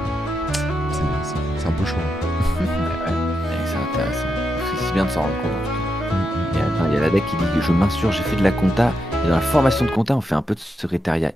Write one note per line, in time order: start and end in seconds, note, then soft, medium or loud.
0.00 0.33 A1 medium
0.00 0.29 C#4 medium
0.00 0.27 E4 medium
0.00 0.48 A4 medium
0.05 0.27 E3 medium
0.05 0.26 A3 medium
0.05 0.26 C#4 medium
0.05 0.24 E4 medium
0.25 0.47 A3 soft
0.25 0.48 C#4 soft
0.25 0.48 E4 soft
0.25 0.51 E4 medium
0.47 1.20 D2 loud
0.47 0.69 D3 medium
0.47 0.70 F#3 medium
0.47 0.70 A3 medium
0.47 0.69 D4 medium
0.47 0.71 D4 medium
0.47 0.67 E4 medium
0.68 1.78 E3 medium
0.68 0.89 A3 soft
0.68 0.90 D4 soft
0.68 0.90 E4 medium
0.68 1.56 F#4 medium
0.89 1.12 F#3 medium
0.89 1.12 A3 medium
0.89 1.13 D4 medium
0.89 1.11 E4 medium
1.13 1.35 A3 soft
1.13 1.35 D4 soft
1.13 1.35 E4 medium
1.35 2.06 D2 medium
1.35 1.57 D3 medium
1.35 1.57 F#3 medium
1.35 1.57 A3 medium
1.35 1.57 D4 medium
1.35 1.56 E4 medium
1.55 1.77 A3 soft
1.55 1.77 D4 medium
1.55 1.78 E4 medium
1.55 2.21 F#4 medium
1.78 2.00 F#3 medium
1.78 2.00 A3 medium
1.78 2.24 B3 medium
1.78 1.99 D4 medium
1.78 1.97 E4 medium
1.98 2.22 A3 soft
1.98 2.21 D4 soft
1.98 2.21 E4 soft
2.21 2.43 E2 medium
2.21 2.93 E2 medium
2.21 2.43 B2 medium
2.21 2.43 E3 medium
2.21 2.44 G#3 medium
2.21 2.43 B3 medium
2.21 3.92 B3 medium
2.21 2.55 C#4 medium
2.21 2.42 E4 medium
2.21 3.92 G#4 medium
2.21 3.92 B4 medium
2.44 2.63 E3 soft
2.44 2.63 G#3 soft
2.44 2.63 B3 soft
2.44 2.64 E4 soft
2.55 2.65 D#4 medium
2.64 2.86 E3 medium
2.64 2.86 G#3 medium
2.64 2.85 B3 medium
2.64 2.84 E4 medium
2.64 3.06 E4 medium
2.86 3.06 E3 soft
2.86 3.07 G#3 soft
2.86 3.07 B3 soft
2.86 3.07 E4 medium
3.07 3.29 E2 medium
3.07 3.79 E2 medium
3.07 3.29 B2 medium
3.07 3.29 E3 medium
3.07 3.28 G#3 medium
3.07 3.27 B3 medium
3.07 3.27 E4 medium
3.07 3.45 E4 medium
3.28 3.48 E3 soft
3.28 3.49 G#3 soft
3.28 3.50 B3 soft
3.28 3.50 E4 soft
3.28 3.95 G#4 medium
3.44 3.76 D#4 medium
3.49 3.72 E3 medium
3.49 3.71 G#3 medium
3.49 3.71 B3 medium
3.49 3.70 E4 medium
3.72 3.92 E3 soft
3.72 3.92 G#3 soft
3.72 3.91 B3 soft
3.72 3.99 C#4 medium
3.72 3.94 E4 soft
3.92 4.65 B1 medium
3.92 4.15 B3 medium
3.92 4.14 D#4 medium
3.92 5.42 D#4 medium
3.92 4.13 F#4 medium
3.92 5.42 B4 medium
3.92 4.11 C#5 medium
3.92 5.42 C#5 medium
3.98 4.62 D#4 loud
4.13 4.35 D#4 soft
4.13 4.35 F#4 soft
4.13 4.36 C#5 soft
4.36 4.58 B3 medium
4.36 4.58 D#4 medium
4.36 4.58 F#4 medium
4.36 4.56 C#5 medium
4.57 4.76 D#4 soft
4.57 4.77 F#4 soft
4.57 4.80 F#4 medium
4.57 4.77 C#5 medium
4.77 5.34 B1 medium
4.77 5.00 B3 medium
4.77 5.00 D#4 medium
4.77 5.00 F#4 medium
4.77 4.99 C#5 medium
4.81 5.06 F#4 loud
5.00 5.20 D#4 soft
5.00 5.21 F#4 medium
5.00 5.22 C#5 medium
5.04 5.24 D#4 medium
5.21 5.44 B3 medium
5.21 5.68 B3 medium
5.21 5.44 D#4 medium
5.21 5.44 F#4 medium
5.21 5.43 C#5 medium
5.43 6.16 A1 medium
5.43 5.65 A2 medium
5.43 5.64 A3 soft
5.43 5.64 C#4 soft
5.43 7.34 E4 medium
5.43 5.65 E4 medium
5.43 7.34 A4 medium
5.43 7.35 C#5 medium
5.65 5.88 A2 medium
5.65 5.88 E3 medium
5.65 5.86 A3 medium
5.65 5.85 C#4 medium
5.65 6.02 C#4 medium
5.65 5.84 E4 medium
5.86 6.07 A3 soft
5.86 6.08 C#4 soft
5.86 6.09 E4 medium
6.01 6.09 D#4 medium
6.08 6.31 E3 medium
6.08 6.31 A3 medium
6.08 6.31 C#4 medium
6.08 6.50 E4 medium
6.08 6.30 E4 medium
6.31 6.52 A3 soft
6.31 6.52 C#4 soft
6.31 6.53 E4 medium
6.53 7.24 A1 medium
6.53 6.75 A2 medium
6.53 6.75 E3 medium
6.53 6.75 A3 medium
6.53 6.75 C#4 medium
6.53 6.74 E4 medium
6.53 7.01 E4 medium
6.75 6.95 A3 soft
6.75 6.96 C#4 soft
6.75 6.96 E4 medium
6.96 7.18 E3 medium
6.96 7.17 A3 medium
6.96 7.16 C#4 medium
6.96 7.44 C#4 medium
6.96 7.15 E4 medium
7.16 7.38 A3 soft
7.16 7.39 C#4 soft
7.16 7.39 E4 soft
7.39 8.10 D2 loud
7.39 7.61 D3 medium
7.39 7.61 F#3 medium
7.39 7.61 A3 medium
7.39 7.61 D4 medium
7.39 7.64 D4 medium
7.39 8.24 E4 medium
7.39 7.60 E4 medium
7.39 8.24 F#4 medium
7.39 8.24 D6 medium
7.62 7.81 A3 soft
7.62 8.05 C#4 medium
7.62 7.81 D4 soft
7.62 7.83 E4 medium
7.82 8.04 F#3 medium
7.82 8.04 A3 medium
7.82 8.03 D4 medium
7.82 8.03 E4 medium
8.04 8.26 A3 soft
8.04 8.26 D4 medium
8.04 8.88 D#4 medium
8.04 8.26 E4 medium
8.25 8.97 B1 medium
8.25 8.47 B2 medium
8.25 8.48 D#3 medium
8.25 8.46 G#3 medium
8.25 9.10 D#4 medium
8.25 8.46 D#4 medium
8.25 8.45 F#4 medium
8.25 9.10 G#4 medium
8.25 9.10 B4 medium
8.46 8.67 G#3 soft
8.46 8.68 D#4 soft
8.46 8.68 F#4 soft
8.67 8.90 D#3 medium
8.67 9.11 F#3 medium
8.67 8.89 G#3 medium
8.67 8.88 D#4 medium
8.67 8.87 F#4 medium
8.88 9.11 G#3 soft
8.88 9.11 B3 medium
8.88 9.11 D#4 medium
8.88 9.11 F#4 medium
9.12 9.30 C#2 loud
9.12 9.33 C#3 medium
9.12 9.34 E3 medium
9.12 9.34 G#3 medium
9.12 9.33 C#4 medium
9.12 9.32 E4 loud
9.12 9.96 E4 medium
9.12 9.31 E4 medium
9.12 9.96 G#4 medium
9.12 9.96 C#5 medium
9.33 9.88 C#2 medium
9.33 9.53 G#3 soft
9.33 9.53 C#4 soft
9.33 9.54 E4 medium
9.33 9.80 E4 loud
9.54 9.76 C#3 medium
9.54 9.76 E3 medium
9.54 9.76 G#3 medium
9.54 9.75 C#4 medium
9.54 9.74 E4 medium
9.75 9.96 G#3 soft
9.75 9.96 C#4 soft
9.75 9.96 E4 medium
9.75 9.96 G#4 medium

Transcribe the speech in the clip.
Mais c'est- un peu chaud, ouais. Ouais, ouais. Et c'est intéressant. C'est bien de s'en rendre compte, en tout cas. Mm, mm, Et mm. attends, il y a la deck qui dit que je m'insurge, j'ai fait de la compta, et dans la formation de compta, on fait un peu de secrétariat.